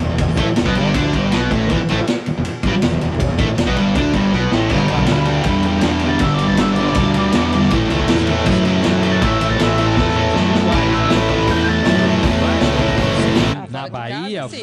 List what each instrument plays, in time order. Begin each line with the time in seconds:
0.04 fingered electric bass E1
0.09 fingered electric bass E1, distorted electric guitar E2
0.18 kick, ride
0.28 fingered electric bass E1, distorted electric guitar E2
0.36 fingered electric bass A1, distorted electric guitar A2 A3, kick, ride
0.45 muted distorted electric guitar stroke
0.50 muted fingered electric bass stroke
0.56 fingered electric bass E1, distorted electric guitar E2, snare, ride
0.64 fingered electric bass B1, distorted electric guitar B2 B3, kick
0.75 fingered electric bass G1, distorted electric guitar G2 G3, ride
0.94 fingered electric bass D2, distorted electric guitar D3 D4, kick, ride
1.13 fingered electric bass G1, distorted electric guitar G2 G3, kick, ride
1.32 fingered electric bass B1, distorted electric guitar B2 B3, snare, ride
1.51 fingered electric bass A1, distorted electric guitar A2 A3, kick, ride
1.70 fingered electric bass E1, distorted electric guitar E2 E3, kick, ride
1.80 muted fingered electric bass stroke, muted distorted electric guitar stroke
1.89 fingered electric bass A1, distorted electric guitar A2 A3, ride
2.00 muted distorted electric guitar stroke, muted fingered electric bass stroke
2.07 snare, ride
2.26 muted distorted electric guitar stroke, muted fingered electric bass stroke, ride
2.37 fingered electric bass E1, distorted electric guitar E2
2.45 muted distorted electric guitar stroke, muted fingered electric bass stroke, ride
2.63 fingered electric bass G1, distorted electric guitar G2 G3, kick, ride
2.74 muted fingered electric bass stroke, muted distorted electric guitar stroke
2.82 fingered electric bass E1, distorted electric guitar E2, snare, ride
2.91 fingered electric bass E1, distorted electric guitar E2
3.01 fingered electric bass E1, distorted electric guitar E2, ride
3.11 fingered electric bass E1, distorted electric guitar E2
3.20 kick, ride
3.29 fingered electric bass E1, distorted electric guitar E2
3.38 fingered electric bass A1, distorted electric guitar A2 A3, kick, ride
3.47 muted fingered electric bass stroke, muted distorted electric guitar stroke
3.55 fingered electric bass E1, distorted electric guitar E2, snare, ride
3.65 fingered electric bass B1, distorted electric guitar B2 B3, kick
3.75 fingered electric bass G1, distorted electric guitar G2 G3, ride
3.94 fingered electric bass D2, distorted electric guitar D3 D4, kick, ride
4.13 fingered electric bass G1, distorted electric guitar G2 G3, kick, ride
4.32 fingered electric bass B1, distorted electric guitar B2 B3, snare
4.51 fingered electric bass A1, distorted electric guitar A2 A3, snare
4.70 fingered electric bass G1, distorted electric guitar G2 D3 G3, kick, crash
4.88 fingered electric bass B1, distorted electric guitar G2 D3 G3, ride
4.98 kick
5.06 fingered electric bass D2, distorted electric guitar G2 D3 G3, lead electric guitar B4, snare, ride
5.25 distorted electric guitar G2 D3 G3, lead electric guitar G4, ride
5.44 fingered electric bass E2, distorted electric guitar G2 D3 G3, lead electric guitar B4, kick, ride
5.63 distorted electric guitar G2 D3, lead electric guitar G4, ride
5.67 distorted electric guitar G3
5.81 fingered electric bass E2, distorted electric guitar G2 D3, snare, ride
5.86 distorted electric guitar G3
6.00 distorted electric guitar G2, ride
6.04 distorted electric guitar D3 G3
6.08 lead electric guitar A5
6.19 fingered electric bass G1, lead electric guitar E5, kick, ride
6.23 distorted electric guitar G2 D3 G3
6.34 lead electric guitar D5
6.39 distorted electric guitar G2, ride
6.43 distorted electric guitar D3 G3
6.47 lead electric guitar A5, kick
6.57 fingered electric bass G1, distorted electric guitar G2 D3 G3, lead electric guitar E5, snare, ride
6.72 lead electric guitar D5, ride
6.79 distorted electric guitar G2 D3 G3
6.84 lead electric guitar D5, snare
6.95 fingered electric bass D2, distorted electric guitar G2, kick, ride
6.99 distorted electric guitar D3 G3
7.14 distorted electric guitar G2 D3, ride
7.18 distorted electric guitar G3
7.32 fingered electric bass E2, distorted electric guitar G2, snare, ride
7.37 distorted electric guitar D3 G3
7.53 distorted electric guitar G2 D3 G3, ride
7.63 snare
7.71 fingered electric bass A1, distorted electric guitar A2 E3 A3, kick, ride
7.90 fingered electric bass C#2, distorted electric guitar A2 E3 A3, ride
7.99 kick
8.08 fingered electric bass E2, distorted electric guitar A2 E3 A3, snare, ride
8.27 distorted electric guitar A2 E3, ride
8.31 distorted electric guitar A3
8.37 snare
8.46 fingered electric bass F#2, distorted electric guitar A2 E3 A3, kick, ride
8.65 distorted electric guitar A2 E3 A3, ride
8.84 fingered electric bass F#2, distorted electric guitar A2 E3 A3, snare, ride
9.02 distorted electric guitar A2 E3 A3, ride
9.12 lead electric guitar A5
9.21 fingered electric bass A1, distorted electric guitar A2 E3 A3, lead electric guitar E5, kick, ride
9.38 distorted electric guitar A2 E3, lead electric guitar E5, ride
9.43 distorted electric guitar A3
9.49 lead electric guitar A5, kick
9.59 fingered electric bass A1, distorted electric guitar A2 E3 A3, lead electric guitar E5, snare, ride
9.74 lead electric guitar E5
9.78 distorted electric guitar A2 E3 A3, ride
9.86 lead electric guitar A4, snare
9.97 fingered electric bass E2, distorted electric guitar A2 E3 A3, kick, snare
10.16 distorted electric guitar A2 E3 A3
10.35 fingered electric bass F#2, distorted electric guitar A2 E3 A3, snare
10.54 distorted electric guitar A2 E3 A3, snare
10.72 fingered electric bass A1, distorted electric guitar A2 E3, lead electric guitar B4, kick, crash
10.76 distorted electric guitar A3
10.90 distorted electric guitar A3, lead electric guitar E5
10.95 distorted electric guitar E3
11.09 fingered electric bass A1, distorted electric guitar A2 E3, lead electric guitar B4, snare, open hi-hat
11.14 distorted electric guitar A3
11.29 distorted electric guitar E3 A3, kick
11.34 distorted electric guitar A2
11.38 kick
11.47 fingered electric bass E2, distorted electric guitar A2 E3, lead electric guitar G5, kick, open hi-hat
11.53 distorted electric guitar A3
11.66 distorted electric guitar E3 A3, lead electric guitar A5
11.71 distorted electric guitar A2
11.85 fingered electric bass F#2, distorted electric guitar A2 E3, snare, open hi-hat
11.90 distorted electric guitar A3
12.06 distorted electric guitar A3
12.10 distorted electric guitar E3
12.23 fingered electric bass E2, distorted electric guitar A2 E3, kick, open hi-hat
12.28 distorted electric guitar A3
12.41 distorted electric guitar A3
12.46 distorted electric guitar E3
12.60 fingered electric bass C#2, distorted electric guitar A2 E3, snare, open hi-hat
12.64 distorted electric guitar A3
12.78 distorted electric guitar A2 E3 A3, kick
12.88 kick
12.97 fingered electric bass F#1, distorted electric guitar A2 E3, kick, open hi-hat
13.01 distorted electric guitar A3
13.15 distorted electric guitar E3 A3
13.20 distorted electric guitar A2
13.35 fingered electric bass A1, distorted electric guitar A2 E3, snare, open hi-hat
13.39 distorted electric guitar A3